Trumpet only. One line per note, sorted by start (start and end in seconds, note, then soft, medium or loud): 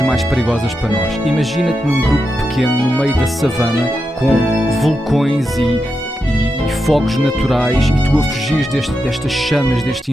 0.00 0.38 C#4 medium
0.36 0.54 D4 medium
0.53 0.69 E4 medium
0.67 0.78 D4 medium
0.81 0.86 D4 medium
0.90 1.15 C#4 medium
1.14 1.49 A3 medium
1.50 1.89 A3 medium
1.87 2.09 A4 medium
2.08 2.26 F#4 medium
2.27 2.60 F#4 medium
2.63 2.78 D#4 medium
2.78 2.88 D#4 medium
2.88 3.02 D#4 medium
3.02 3.14 D#4 medium
3.16 3.25 B3 medium
3.38 3.50 A3 medium
3.48 3.80 B3 medium
3.78 3.98 C#4 medium
3.97 4.13 E4 medium
4.13 5.24 E4 medium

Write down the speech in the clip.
mais perigosas para nós. Imagina-te num grupo pequeno, no meio da savana, com vulcões e, e, e fogos naturais, e tu a fugires deste, destas chamas, deste